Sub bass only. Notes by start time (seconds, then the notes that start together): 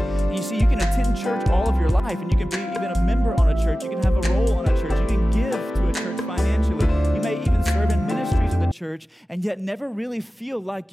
Already playing: G1
0.61 A1
0.80 G1
1.46 B1
1.66 C2
2.32 G1
2.95 G#1
3.38 A1
4.03 B1
4.23 A1
4.89 G1
5.09 A1
5.75 G1
6.37 C#2
6.80 D2
7.46 E2
7.66 D2
8.32 E2
8.51 F2